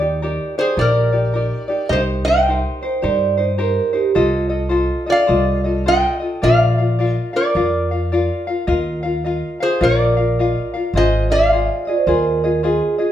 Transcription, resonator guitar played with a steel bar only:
0.59 G#4 C5
0.79 A#4 D5
1.89 C5 D#5
2.25 D#5 G5
5.10 D5 F5
5.88 D#5 G5
6.43 D5 F5
7.12 D#5
7.36 A#4 D5
9.63 G#4 C5
9.83 A#4 D5
10.97 C5 D#5
11.32 D5 F5

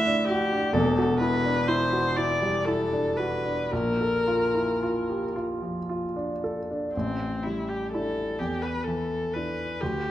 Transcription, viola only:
Already playing: E5
0.28 G4
0.73 A4
1.20 B4
1.67 C5
2.16 D5
2.65 A4
3.17 B4
3.71 A#4
6.94 C4
7.43 E4
7.69 G4
7.92 A4
8.39 G4
8.62 B4
8.84 A4
9.34 B4
9.80 G4

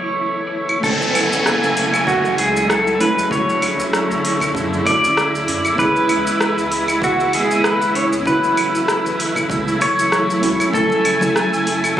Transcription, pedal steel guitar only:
Already playing: C#5
0.84 A4
2.08 F#4
2.39 G#4
2.70 A4
3.01 B4
3.32 C#5
4.87 D5
5.79 B4
7.04 F#4
7.35 G#4
7.66 B4
7.96 C#5
8.27 B4
9.82 C#5
10.74 A4

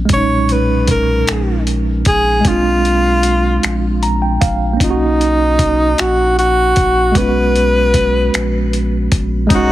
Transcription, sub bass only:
0.10 B1
1.30 A#1
2.07 A#1
2.46 B1
3.64 A#1
4.43 A#1
4.81 B1
6.00 A#1
6.78 A#1
7.16 B1
8.35 A#1
9.13 A#1
9.51 B1

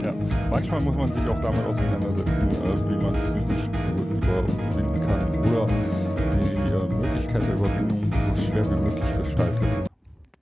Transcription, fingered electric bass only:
0.18 G#1
0.31 G#1
0.67 G#1
0.79 C#2
1.04 E2
1.42 C#2
1.52 A#2
1.66 A#2
1.90 F#2
2.27 C#2
2.64 C#2
2.75 G#1
2.99 A#1
3.25 muted fingered electric bass stroke
3.37 A#1
3.62 G#1
3.87 C#3
4.11 G#1
4.23 G#1
4.60 G#1
4.70 C#2
4.94 E2
5.32 C#2
5.43 A#2
5.57 A#2
5.81 F#2
6.18 C#2
6.54 C#2
6.65 G#1
6.90 A#1
7.16 muted fingered electric bass stroke
7.28 A#1
7.53 G#1
7.77 C#3
8.02 G#1
8.15 G#1
8.52 G#1
8.63 C#2
8.87 E2
9.25 C#2
9.35 A#2
9.49 A#2
9.74 F#2

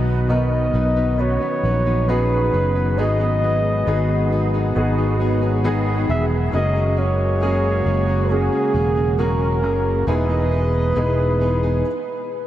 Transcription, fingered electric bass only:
Already playing: B1
0.74 B1
1.63 A#1
2.53 F#1
2.98 G#1
3.87 G#1
4.76 G#1
6.09 E1
6.53 F#1
7.86 F#1
8.74 E1
9.63 F#1
10.07 E1
10.97 E1

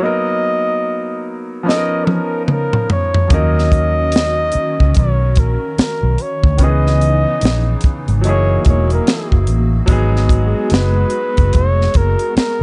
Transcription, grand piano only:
0.00 F#3 A#3 B3 D#4
0.06 A#4
1.63 F3 B3 C#4
1.68 D#4 A4
1.76 A#4
3.28 F3 A#3 C#4
3.32 F#3 D#4 A#4
6.58 D#3 B3 C#4
6.62 E3 D#4 G#4
8.21 F#3 A3 D#4
8.27 A#3 E4 G#4
9.86 F#3 G#3 B3
9.91 D#4 G#4

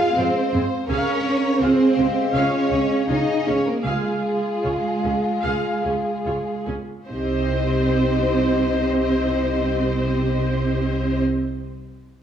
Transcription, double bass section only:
0.17 F2
0.53 F2
0.88 C#2
1.61 C#2
1.97 C#2
2.34 C#2
2.72 C#2
3.10 C#2
3.48 C#2
3.86 C#2
4.65 C#2
5.04 C#2
5.44 C#2
5.85 C#2
6.26 C#2
6.67 C#2
7.09 C2

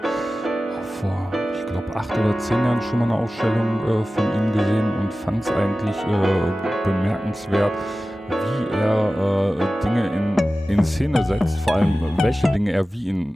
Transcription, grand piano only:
0.03 B3 D4 E4 A4 C#5
0.43 B3 D4 E4 A4 D5
1.32 B3 D4 E4 A4 D5
2.09 G#3 D#4 F4 F#4 C#5
2.50 G#3 D#4 F4 F#4 C#5
3.38 G#3 D#4 F4 F#4 C#5
4.16 B3 D#4 E4 F#4 C#5
4.57 B3 D#4 E4 F#4 C#5
5.45 B3 D#4 E4 F#4 C#5
5.87 G#4 E5
5.98 A#4 F#5
6.13 B4 G#5
6.23 A3 E4 F#4 G#4 B4
6.64 A3 E4 F#4 G#4 C5
6.72 C#5
7.52 A3 E4 F#4 G#4 C#5
8.30 B3 D4 E4 A4 C#5
8.71 B3 D4 E4 A4 D5
9.59 B3 D4 E4 A4 C#5 G#5
9.86 F#5
10.12 D5

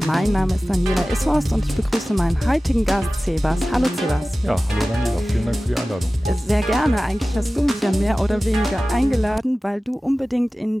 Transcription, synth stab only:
0.86 G#3 D4 G4
1.10 G#3 D4 G4
3.02 G#3 D4 G4
3.98 G#3 D4 G4
4.70 A#3 D4 G#4
4.94 A#3 D4 G#4
6.62 A#3 D4 G#4
6.86 A#3 D4 G#4
8.54 A#3 D4 G#4
8.78 A#3 D4 G#4

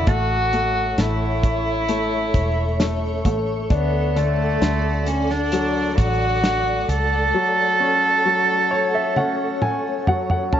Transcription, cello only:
Already playing: E4
0.09 F#4
1.00 E4
3.72 B3
4.17 A3
5.07 C#4
5.30 D4
5.97 F#4
6.88 A4

